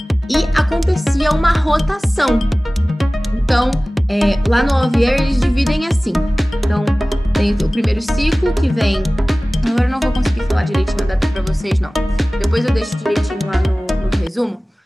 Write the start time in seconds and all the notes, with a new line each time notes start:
0.10 kick
0.23 high conga
0.34 D#1 A#3 D#4 D#5, closed hi-hat
0.47 D#1
0.58 kick, high conga, claves
0.72 D#1 A#4
0.83 D#2, closed hi-hat
0.96 mid tom, high conga
1.07 C#4, kick
1.20 D#1 D#5, claves
1.31 D#1, closed hi-hat, mid tom, high conga
1.44 F1
1.55 D#4, kick
1.68 F1, high conga
1.79 D#1, closed hi-hat, mid tom, claves
2.04 kick, high conga
2.28 D#1 A#3 D#4 D#5, closed hi-hat
2.41 D#1, high conga, claves
2.52 kick
2.65 D#1 A#4
2.76 D#2, closed hi-hat, high conga
2.89 mid tom
3.00 C#4, kick, claves
3.14 D#1 D#5, high conga
3.25 D#1, closed hi-hat
3.38 F1
3.49 D#4, kick, high conga
3.62 F1, claves
3.73 D#1, closed hi-hat, mid tom
3.86 high conga
3.97 kick
4.21 D#1 A#3 D#4 D#5, closed hi-hat, high conga, claves
4.35 D#1
4.46 kick
4.59 D#1 A#4, high conga
4.70 D#2, closed hi-hat
4.83 mid tom, claves
4.94 C#4, kick, high conga
5.07 D#1 D#5
5.18 D#1 D#4, closed hi-hat, mid tom
5.31 F1, high conga
5.42 F4, kick, claves
5.56 C#2
5.66 D#1 D#4, closed hi-hat, mid tom, high conga
5.91 kick, claves
6.15 D#1 A#3 D#4 D#5, closed hi-hat, high conga
6.28 D#1
6.39 kick, snare
6.52 D#1 A#4, high conga, claves
6.63 D#2, closed hi-hat, high bongo
6.76 mid tom
6.87 C#4, kick, high conga
7.01 D#1 D#5, high bongo
7.12 D#1, closed hi-hat, high bongo, claves
7.25 F1, high conga
7.36 D#4, kick, snare
7.49 F1
7.60 D#1, closed hi-hat, mid tom, high conga
7.73 claves
7.84 kick
7.97 high conga
8.08 D#1 A#3 D#4 D#5, closed hi-hat
8.22 D#1
8.33 kick, snare, high conga, claves
8.46 D#1 A#4
8.57 D#2, closed hi-hat, high bongo
8.70 mid tom, high conga
8.81 C#4, kick
8.94 D#1 D#5, claves
9.05 D#1, closed hi-hat, mid tom, high conga
9.18 F1, high bongo
9.29 D#4, kick, snare
9.43 F1, high conga
9.54 D#1, closed hi-hat, mid tom, claves
9.67 snare
9.78 kick, high conga
10.02 D#1 A#3 D#4 D#5, closed hi-hat
10.15 D#1, high conga, claves
10.26 kick, snare
10.39 D#1 A#4
10.50 D#2, closed hi-hat, high bongo, high conga
10.64 mid tom
10.74 C#4, kick, claves
10.88 D#1 D#5, high bongo, high conga
10.99 D#1, closed hi-hat, high bongo
11.12 F1
11.23 D#4, kick, snare, high conga
11.36 F1, claves
11.47 D#1, closed hi-hat, mid tom
11.60 high conga
11.71 kick
11.95 D#1 A#3 D#4 D#5, closed hi-hat, high conga, claves
12.09 D#1
12.20 kick, snare
12.33 D#1 A#4, high conga
12.44 D#2, closed hi-hat, high bongo
12.57 mid tom, claves
12.68 C#4, kick, high conga
12.81 D#5
12.92 closed hi-hat, mid tom
13.06 D#4, high bongo, high conga
13.16 D#4, kick, snare, claves
13.30 F#4
13.41 closed hi-hat, mid tom, high conga
13.54 C#2 F4, snare
13.65 kick, claves
13.89 D#1 A#3 D#4 D#5, closed hi-hat, high conga
14.02 D#1
14.13 kick, snare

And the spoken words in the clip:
E acontecia uma rotação. Então, é, lá no OVR, eles dividem assim. Então, tem o primeiro ciclo que vem. Agora eu não vou conseguir falar direitinho a data para vocês, não. Depois eu deixo direitinho lá no, no resumo.